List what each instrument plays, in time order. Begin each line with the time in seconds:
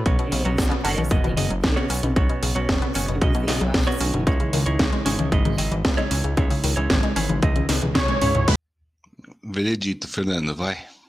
0.05 analog synth bass B1, clean electric guitar B2 B3 C#4 F#4 C#5, kick, closed hi-hat
0.19 synth arpeggio sound B2, closed hi-hat
0.32 analog synth bass B1, synth arpeggio sound C#3, open hi-hat
0.45 analog synth bass B1, clean electric guitar B2 B3 C#4 F#4 C#5, synth arpeggio sound F#3, closed hi-hat
0.58 analog synth bass B1, kick, snare, closed hi-hat
0.71 synth arpeggio sound B3, closed hi-hat
0.84 analog synth bass F#1, clean electric guitar B2 B3 C#4 F#4 C#5, synth arpeggio sound C#4, open hi-hat
0.98 analog synth bass B1, synth arpeggio sound B2, closed hi-hat, high tom
1.10 analog synth bass F#1, clean electric guitar B2 B3 C#4 F#4 D#5, kick, closed hi-hat
1.24 analog synth bass F#1, synth arpeggio sound B2, closed hi-hat, high tom
1.37 analog synth bass F#1, clean electric guitar B2 B3 C#4 F#4 D#5, synth arpeggio sound C#3, open hi-hat
1.50 analog synth bass F#1, synth arpeggio sound F#3, closed hi-hat
1.64 analog synth bass B1, kick, snare, closed hi-hat
1.76 clean electric guitar B2 B3 C#4 F#4 C#5, synth arpeggio sound B3, closed hi-hat
1.90 analog synth bass B1, synth arpeggio sound C#4, open hi-hat
2.03 analog synth bass B1, synth arpeggio sound B2, closed hi-hat
2.16 analog synth bass B1, clean electric guitar B2 B3 C#4 F#4 C#5, kick, closed hi-hat
2.29 synth arpeggio sound B2, closed hi-hat
2.43 analog synth bass B1, synth arpeggio sound C#3, open hi-hat
2.55 analog synth bass B1, clean electric guitar B2 B3 C#4 F#4 C#5, synth arpeggio sound F#3, closed hi-hat
2.69 analog synth bass F#1, kick, snare, closed hi-hat
2.82 synth arpeggio sound B3, closed hi-hat
2.94 analog synth bass F#1, clean electric guitar B2 B3 C#4 F#4 C#5, synth arpeggio sound C#4, open hi-hat
3.08 analog synth bass F#1, synth arpeggio sound B2, closed hi-hat
3.21 analog synth bass B1, clean electric guitar B2 B3 C#4 F#4 D#5, kick, closed hi-hat
3.35 analog synth bass B1, synth arpeggio sound B2, closed hi-hat
3.47 analog synth bass B1, clean electric guitar B2 B3 C#4 F#4 D#5, synth arpeggio sound C#3, snare, open hi-hat
3.61 analog synth bass B1, synth arpeggio sound F#3, closed hi-hat
3.74 analog synth bass B1, kick, snare, closed hi-hat
3.87 clean electric guitar B2 B3 C#4 F#4 C#5, synth arpeggio sound B3, closed hi-hat
4.00 analog synth bass B1, synth arpeggio sound C#4, open hi-hat
4.14 analog synth bass F#1, synth arpeggio sound B2, closed hi-hat
4.26 analog synth bass C#2, clean electric guitar C#3 G#3 D#4 E4 C#5, kick, closed hi-hat
4.40 synth arpeggio sound C#3, closed hi-hat
4.53 analog synth bass C#2, synth arpeggio sound D#3, open hi-hat
4.66 analog synth bass C#2, clean electric guitar C#3 G#3 D#4 E4 C#5, synth arpeggio sound E3, closed hi-hat
4.79 analog synth bass C#2, kick, snare, closed hi-hat
4.93 synth arpeggio sound G#3, closed hi-hat
5.05 analog synth bass G#1, clean electric guitar C#3 G#3 D#4 E4 C#5, synth arpeggio sound C#4, open hi-hat
5.19 analog synth bass C#2, synth arpeggio sound C#3, closed hi-hat, high tom
5.31 analog synth bass G#1, clean electric guitar C#3 G#3 D#4 E4 D#5, kick, closed hi-hat
5.45 analog synth bass G#1, synth arpeggio sound C#3, closed hi-hat, high tom
5.58 analog synth bass G#1, clean electric guitar C#3 G#3 D#4 E4 D#5, synth arpeggio sound D#3, open hi-hat
5.71 analog synth bass G#1, synth arpeggio sound E3, closed hi-hat
5.85 analog synth bass C#2, kick, snare, closed hi-hat
5.97 clean electric guitar C#3 G#3 D#4 E4 C#5, synth arpeggio sound G#3, closed hi-hat
6.11 analog synth bass C#2, synth arpeggio sound C#4, open hi-hat
6.24 analog synth bass C#2, synth arpeggio sound C#3, closed hi-hat
6.37 analog synth bass C#2, clean electric guitar C#3 G#3 D#4 E4 C#5, kick, closed hi-hat
6.50 synth arpeggio sound C#3, open hi-hat
6.64 analog synth bass C#2, synth arpeggio sound D#3, open hi-hat
6.76 analog synth bass C#2, clean electric guitar C#3 G#3 D#4 E4 C#5, synth arpeggio sound E3, closed hi-hat
6.90 analog synth bass G#1, kick, snare, closed hi-hat
7.03 synth arpeggio sound G#3, closed hi-hat
7.16 analog synth bass G#1, clean electric guitar C#3 G#3 D#4 E4 C#5, synth arpeggio sound C#4, open hi-hat, high tom
7.29 analog synth bass G#1, synth arpeggio sound C#3, closed hi-hat, high tom
7.42 analog synth bass C#2, clean electric guitar C#3 G#3 D#4 E4 D#5, kick, closed hi-hat, high tom
7.56 analog synth bass C#2, synth arpeggio sound C#3, closed hi-hat, high tom
7.69 analog synth bass C#2, synth arpeggio sound D#3, snare, open hi-hat
7.82 analog synth bass C#2, synth arpeggio sound E3, closed hi-hat, mid tom
7.95 analog synth bass C#2, clean electric guitar C#3 G#3 D#4 E4 C#5, analog synth lead C#5, kick, snare, closed hi-hat, mid tom
8.08 synth arpeggio sound G#3, closed hi-hat, mid tom
8.21 analog synth bass C#2, clean electric guitar C#3 G#3 D#4 E4 C#5, synth arpeggio sound C#4, mid tom, open hi-hat
8.35 analog synth bass C#2, synth arpeggio sound C#3, closed hi-hat, mid tom
8.47 analog synth bass C#2, synth arpeggio sound B2, clean electric guitar C#3 G#3 C#4 E4 B4, analog synth lead B4, kick, closed hi-hat, crash, downlifter